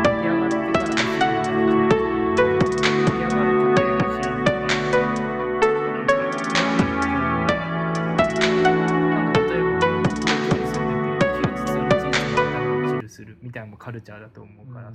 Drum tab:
HH |x-------x---xxxxx---x---x-------|x-------x---xxxxx---x---x-------|x-------x---x---x---x---x-------|x-------x---xxxxx---x---x-------|
CP |----------------x---------------|----------------x---------------|----------------x---------------|----------------x---------------|
BD |o-----------o-------------------|o-----------o-------o-----------|o---o-------o-------------------|--------------------o-----------|

HH |x-------x---xxxxx---x---x-------|x-------x---xxxxx---x---x-------|x-------x---x---x---x-----------|
CP |----------------x---------------|----------------x---------------|----------------x---------------|
BD |o-----------o-------------------|o-----------o-------o-----------|o---o-------o-------------------|